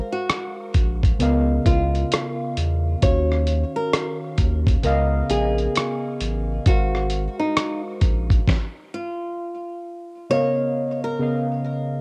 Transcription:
Already playing: G#3 F#4 A#4 C5 F5
0.12 F#4
0.29 cross-stick, closed hi-hat
0.74 A#1, kick, closed hi-hat
1.03 kick, closed hi-hat
1.19 C#2 C#3 B3 A#4 D#5 F5, closed hi-hat
1.65 C#2 C#3 B3 F4 A#4 D#5 F5, kick, closed hi-hat
1.95 closed hi-hat
2.12 cross-stick, closed hi-hat
2.57 E2, closed hi-hat
3.01 D#2 D#3 C#4 F#4 C#5 F5, kick, closed hi-hat
3.32 cross-stick
3.47 closed hi-hat
3.76 A#4
3.93 cross-stick, closed hi-hat
4.38 D#2, kick, closed hi-hat
4.67 kick, closed hi-hat
4.83 C#2 C#3 B3 A#4 D#5 F5, closed hi-hat
5.29 A#1 C#3 B3 G#4 A#4 D#5 G#5, closed hi-hat
5.58 closed hi-hat
5.76 cross-stick, closed hi-hat
6.21 A1, closed hi-hat
6.66 G#1 G#3 F#4 A#4 C5 F5, kick, closed hi-hat
6.95 cross-stick
7.10 closed hi-hat
7.39 D#4
7.57 cross-stick, closed hi-hat
8.01 A#1, kick, closed hi-hat
8.30 kick, closed hi-hat
8.48 kick, snare
8.94 F4
10.30 C#3 B3 A#4 C#5 D#5 F5
11.04 A#4
11.19 C#3 B3 A#4 D#5 F5

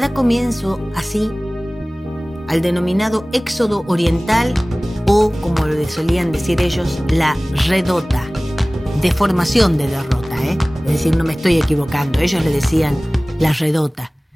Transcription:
Already playing: D#4 D#5
0.03 G#1 D#3 G#3 C4 G4
0.29 G4
0.79 D#3 G#3 C4 G4 G#4
1.29 D#3 G#3 C4 G4
1.80 D#2 D#4
2.04 D#3 A#3 C#4 G4
2.80 D#3 A#3 C#4 A#4
4.06 A#1 F3 A#3 C#4 D#4 F4 G#4 D#5, kick, closed hi-hat, crash, shaker
4.20 closed hi-hat
4.31 A#1, cross-stick, open hi-hat, high conga, shaker
4.44 F4, closed hi-hat, shaker
4.57 kick, clap, closed hi-hat, shaker
4.71 closed hi-hat, low conga
4.82 A#1 F3 A#3 C#4 G#4, open hi-hat, shaker
4.96 A#1, closed hi-hat, shaker
5.08 A#4, kick, closed hi-hat, shaker
5.21 G#1, cross-stick, closed hi-hat
5.33 F3 A#3 C#4 A#4, open hi-hat, shaker
5.46 C#2, closed hi-hat, shaker
5.58 G#4, kick, clap, closed hi-hat, shaker
5.71 closed hi-hat, high conga
5.83 open hi-hat, low conga, shaker
5.96 cross-stick, closed hi-hat, shaker
6.02 G#4
6.08 F3 G#3 C4 C#4 G4, kick, closed hi-hat, shaker
6.21 clap, closed hi-hat
6.34 C#2, cross-stick, open hi-hat, high conga, shaker
6.47 closed hi-hat, shaker
6.59 F4, kick, clap, closed hi-hat, muted conga, shaker
6.72 closed hi-hat, low conga
6.83 C#2 F3 C4 C#4 G#4 A#4, open hi-hat, high conga, shaker
6.97 C#2, closed hi-hat, muted conga, shaker
7.09 kick, closed hi-hat, shaker
7.22 cross-stick, closed hi-hat, muted conga
7.34 G#1, open hi-hat, shaker
7.47 C#2, closed hi-hat, shaker
7.59 kick, clap, closed hi-hat, shaker
7.73 closed hi-hat
7.85 open hi-hat, low conga, shaker
7.98 cross-stick, closed hi-hat, shaker
8.09 G#1 D#3 G#3 C4 G4, kick, closed hi-hat, shaker
8.24 closed hi-hat
8.35 G#1, cross-stick, open hi-hat, high conga, shaker
8.49 G4, closed hi-hat, shaker
8.59 kick, clap, closed hi-hat, shaker
8.74 closed hi-hat, low conga
8.85 G#1 D#3 G#3 C4 G4 G#4, open hi-hat, shaker
8.99 G#1, closed hi-hat, shaker
9.11 A#4, kick, closed hi-hat, shaker
9.24 D#2, cross-stick, closed hi-hat
9.35 D#3 G#3 C4 G#4, open hi-hat, shaker
9.49 C2, closed hi-hat, shaker
9.61 G#4, kick, clap, closed hi-hat
9.74 closed hi-hat, high conga
9.87 G4, open hi-hat, low conga, shaker
9.99 cross-stick, closed hi-hat, shaker
10.11 D#3 A#3 C#4 G4, kick, closed hi-hat, shaker
10.24 clap, closed hi-hat
10.37 D#2, cross-stick, open hi-hat, high conga, shaker
10.51 closed hi-hat, shaker
10.61 kick, clap, closed hi-hat, muted conga, shaker
10.75 closed hi-hat, low conga
10.86 D#2 D#3 A#3 C#4 A#4, open hi-hat, high conga, shaker
11.00 D#2, closed hi-hat, muted conga, shaker
11.13 kick, closed hi-hat, shaker
11.26 cross-stick, closed hi-hat, muted conga
11.38 open hi-hat, shaker
11.51 A#1, closed hi-hat, shaker
11.62 kick, clap, closed hi-hat, shaker
11.76 closed hi-hat
11.88 open hi-hat, low conga, shaker
12.01 cross-stick, closed hi-hat, shaker
12.13 A#1 F3 A#3 C#4 G#4 A#4 A#5, kick, closed hi-hat, shaker
12.27 closed hi-hat
12.39 A#1 G#4, cross-stick, open hi-hat, high conga, shaker
12.52 closed hi-hat, shaker
12.64 kick, clap, closed hi-hat, shaker
12.77 closed hi-hat, low conga
12.89 A#1 F3 A#3 C#4 G4 G#4, open hi-hat, shaker
13.02 A#1, closed hi-hat, shaker
13.14 F4, kick, closed hi-hat, shaker
13.27 G#1, cross-stick, closed hi-hat
13.39 F3 A#3 C#4 F4 A#4, open hi-hat, shaker

